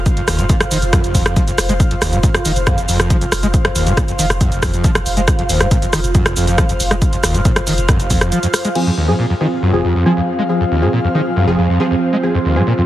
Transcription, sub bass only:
0.17 F1
0.28 F1
0.39 F1
0.60 F1
0.71 F1
0.82 F1
1.04 F1
1.15 F1
1.26 F1
1.47 F1
1.58 F1
1.69 F1
1.91 F1
2.01 F1
2.13 F1
2.34 F1
2.45 F1
2.56 F1
2.78 F1
2.88 F1
2.99 F1
3.21 F1
3.32 F1
3.43 F1
3.65 F1
3.75 F1
3.86 F1
4.08 F1
4.19 F1
4.30 F1
4.52 F1
4.62 F1
4.73 F1
4.95 F1
5.06 F1
5.17 F1
5.39 F1
5.49 F1
5.60 F1
5.82 F1
5.93 F1
6.04 F1
6.26 F1
6.36 F1
6.47 F1
6.69 F1
6.80 F1
6.91 F1
7.13 F1
7.23 F1
7.34 F1
7.56 F1
7.67 F1
7.78 F1
8.00 F1
8.10 F1
8.21 F1

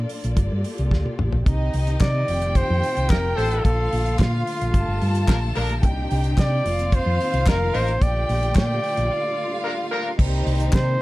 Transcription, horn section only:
3.10 F3 A#3 D#4 A#4
3.37 A3 C4 F4 C5
5.28 F3 A#3 D4 A#4
5.56 F3 A#3 D4 A#4
7.47 F3 A#3 D#4 A#4
7.74 F3 A#3 D#4 A#4
9.64 F3 A#3 D4 A#4
9.92 F3 A#3 D4 A#4

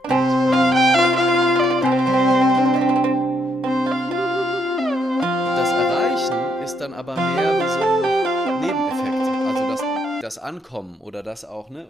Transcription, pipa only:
0.04 D4
0.10 C4
0.53 F4
0.99 F4
1.05 F4
1.13 F4
1.21 F4
1.28 F4
1.34 F4
1.42 F4
1.48 F4
1.56 F4
1.64 F4
1.70 F4
1.85 C4
1.92 C4
1.99 C4
2.06 C4
2.13 C4
2.19 C4
2.28 C4
2.35 C4
2.41 C4
2.50 C4
2.57 C4
2.66 C4
2.74 C4
2.81 C4
2.89 C4
2.96 C4
3.04 C4
3.64 C4
3.86 F4
4.11 F4
5.22 F4
6.31 G4
7.17 F4
7.38 G4
7.60 F4
7.81 A4
8.04 G4
8.25 F4
8.46 C4
8.68 D4
8.91 C4
8.99 C4
9.06 C4
9.12 C4
9.20 C4
9.27 C4
9.33 C4
9.41 C4
9.55 C4
9.79 D4

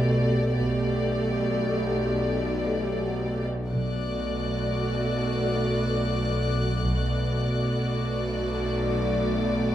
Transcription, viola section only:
Already playing: A3 G4
0.58 A3 G4
3.69 A3 F#4
6.81 A3 F#4

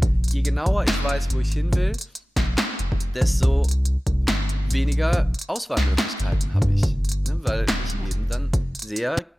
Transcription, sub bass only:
0.02 A#1
0.66 A#1
0.88 F1
1.30 G#1
2.36 A#1
2.79 F1
3.21 A#1
3.43 C2
4.07 C2
4.28 G1
4.71 A#1
5.77 C2
6.19 G1
6.54 G2
6.83 G1
7.47 G1
7.68 D1
8.11 F1

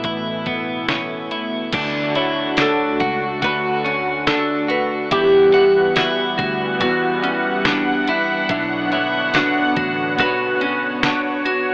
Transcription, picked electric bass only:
0.05 A1
1.74 D2
3.01 C#2
3.42 D2
5.12 E2
6.39 D2
6.81 E2
8.50 B1
9.77 A1
10.19 B1

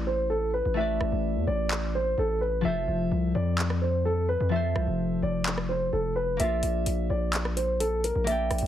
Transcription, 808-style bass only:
Already playing: A1
0.65 A1
1.01 A1
1.12 A1
1.36 E2
1.47 A1
2.18 A1
2.65 F1
2.88 F1
3.12 C2
3.35 F2
4.40 F2
4.76 C2
4.87 F1
5.23 F1
5.93 F1
6.40 A#1
6.63 A#1
6.87 A#1
7.10 A#1
8.15 A#1
8.51 A#1
8.62 A#1

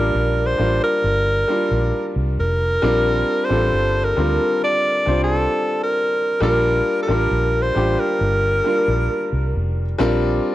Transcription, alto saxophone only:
Already playing: A#4
0.47 C5
0.84 A#4
2.40 A#4
3.45 C5
4.04 A#4
4.64 D5
5.24 A4
5.83 A#4
6.43 A#4
7.03 A#4
7.62 C5
8.00 A#4

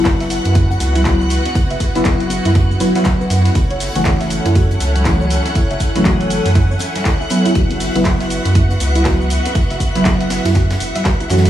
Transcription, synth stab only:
Already playing: F#3 B3 E4
1.05 F#3 B3 E4
1.95 F#3 B3 E4
2.80 F#3 B3 E4
2.95 F#3 B3 E4
3.95 E3 F#3 A3 C#4 F#4
5.05 E3 F#3 A3 C#4 F#4
5.95 E3 F#3 A3 C#4 F#4
7.30 F#3 B3 E4
7.95 F#3 B3 E4
9.05 F#3 B3 E4
9.95 F#3 B3 E4
11.30 E3 F#3 A3 C#4 F#4

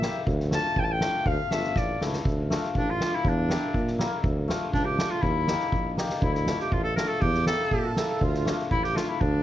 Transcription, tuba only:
0.27 D2
0.76 A1
1.26 D2
1.51 G1
1.76 A1
2.01 C#2
2.25 D2
2.75 A1
3.25 E2
3.74 A#2
4.24 D2
4.73 C#2
5.23 D#2
5.72 A#1
6.22 D2
6.72 A1
7.22 E2
7.71 A#2
8.21 D2
8.71 A1
9.21 D2

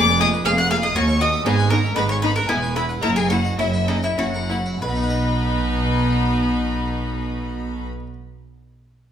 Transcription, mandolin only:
Already playing: D5
0.21 D#5
0.46 F5
0.58 F#5
0.71 F5
0.83 D#5
0.96 C#5
1.21 D#5
1.46 G#4
1.70 A#4
1.96 B4
2.09 C#5
2.22 B4
2.36 A#4
2.49 G#4
2.76 B4
3.03 A#4
3.16 G#4
3.30 F#4
3.59 E4
3.88 D#4
4.04 E4
4.19 F#4
4.82 B4

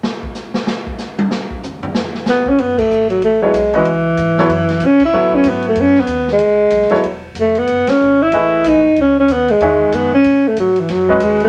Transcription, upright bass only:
2.57 F#1
2.89 G#1
3.21 A1
3.53 B1
3.86 C#2
4.18 G#2
4.49 F#2
4.81 B2
5.13 A2
5.45 G#2
5.76 F#2
6.07 D#2
6.39 C#2
6.71 B1
6.91 muted upright bass stroke
7.03 E1
7.35 F1
7.68 F#1
7.88 muted upright bass stroke
8.01 G#1
8.32 A1
8.65 B1
8.75 A1
8.86 F#1
8.96 C#2
9.28 D#2
9.60 E2
9.93 F#2
10.25 A2
10.57 G#2
10.90 F#2
11.21 D#2

